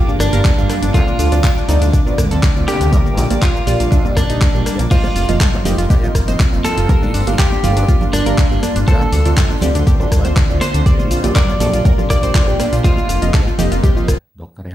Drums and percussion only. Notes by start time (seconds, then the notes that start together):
0.09 cabasa
0.20 cross-stick, open hi-hat, cabasa
0.33 closed hi-hat, cabasa
0.45 kick, clap, closed hi-hat, cabasa
0.58 cabasa
0.70 cross-stick, open hi-hat, cabasa
0.83 closed hi-hat, cabasa
0.94 kick, closed hi-hat, cabasa
1.08 cabasa
1.19 open hi-hat, cabasa
1.32 closed hi-hat, cabasa
1.44 kick, clap, closed hi-hat, cabasa
1.57 cabasa
1.69 open hi-hat, cabasa
1.82 closed hi-hat, cabasa
1.93 kick, closed hi-hat, cabasa
2.07 cabasa
2.18 kick, cross-stick, open hi-hat, cabasa
2.31 closed hi-hat, cabasa
2.43 kick, clap, closed hi-hat, cabasa
2.57 cabasa
2.68 cross-stick, open hi-hat, cabasa
2.81 closed hi-hat, cabasa
2.93 kick, closed hi-hat, cabasa
3.06 cabasa
3.17 open hi-hat, cabasa
3.31 closed hi-hat, cabasa
3.42 kick, clap, closed hi-hat, cabasa
3.56 cabasa
3.67 open hi-hat, cabasa
3.80 closed hi-hat, cabasa
3.92 kick, closed hi-hat, cabasa
4.06 cabasa
4.17 kick, cross-stick, open hi-hat, cabasa
4.30 closed hi-hat, cabasa
4.41 kick, clap, closed hi-hat, cabasa
4.55 cabasa
4.66 cross-stick, open hi-hat, cabasa
4.79 closed hi-hat, cabasa
4.91 kick, closed hi-hat, crash, cabasa
5.04 high conga, cabasa
5.16 open hi-hat, cabasa
5.29 closed hi-hat, cabasa
5.41 kick, clap, closed hi-hat, cabasa
5.54 high conga, cabasa
5.65 open hi-hat, low conga, cabasa
5.78 closed hi-hat, cabasa
5.90 kick, closed hi-hat, high conga, cabasa
6.04 cabasa
6.15 kick, cross-stick, open hi-hat, cabasa
6.28 closed hi-hat, high conga, cabasa
6.40 kick, clap, closed hi-hat, cabasa
6.53 cabasa
6.64 cross-stick, open hi-hat, high conga, cabasa
6.78 closed hi-hat, cabasa
6.89 kick, closed hi-hat, cabasa
7.03 high conga, cabasa
7.14 open hi-hat, cabasa
7.27 closed hi-hat, cabasa
7.39 kick, clap, closed hi-hat, cabasa
7.52 high conga, cabasa
7.63 open hi-hat, low conga, cabasa
7.77 closed hi-hat, cabasa
7.88 kick, closed hi-hat, high conga, cabasa
8.01 low conga, cabasa
8.13 cross-stick, open hi-hat, cabasa
8.26 closed hi-hat, high conga, cabasa
8.38 kick, clap, closed hi-hat, cabasa
8.52 cabasa
8.63 cross-stick, open hi-hat, high conga, cabasa
8.76 closed hi-hat, cabasa
8.88 kick, closed hi-hat, cabasa
9.01 high conga, cabasa
9.12 open hi-hat, cabasa
9.25 closed hi-hat, cabasa
9.37 kick, clap, closed hi-hat, cabasa
9.50 high conga, cabasa
9.61 open hi-hat, low conga, cabasa
9.75 closed hi-hat, cabasa
9.87 kick, closed hi-hat, high conga, cabasa
10.01 cabasa
10.12 kick, cross-stick, open hi-hat, cabasa
10.25 closed hi-hat, high conga, cabasa
10.36 kick, clap, closed hi-hat, cabasa
10.50 cabasa
10.61 cross-stick, open hi-hat, high conga, cabasa
10.74 closed hi-hat, cabasa
10.86 kick, closed hi-hat, cabasa
11.00 high conga, cabasa
11.11 open hi-hat, cabasa
11.24 closed hi-hat, cabasa
11.36 kick, clap, closed hi-hat, cabasa
11.49 high conga, cabasa
11.60 open hi-hat, low conga, cabasa
11.74 closed hi-hat, cabasa
11.85 kick, closed hi-hat, high conga, cabasa
11.99 low conga, cabasa
12.10 kick, cross-stick, open hi-hat, cabasa
12.22 closed hi-hat, high conga, cabasa
12.35 kick, clap, closed hi-hat, cabasa
12.48 cabasa
12.60 cross-stick, open hi-hat, high conga, cabasa
12.73 closed hi-hat, cabasa
12.84 kick, closed hi-hat, cabasa
12.97 high conga, cabasa
13.09 open hi-hat, cabasa
13.22 closed hi-hat, cabasa
13.34 kick, clap, closed hi-hat, cabasa
13.47 high conga, cabasa
13.58 open hi-hat, low conga, cabasa
13.72 closed hi-hat, cabasa
13.83 kick, closed hi-hat, high conga, cabasa
13.97 cabasa
14.08 kick, cross-stick, open hi-hat, cabasa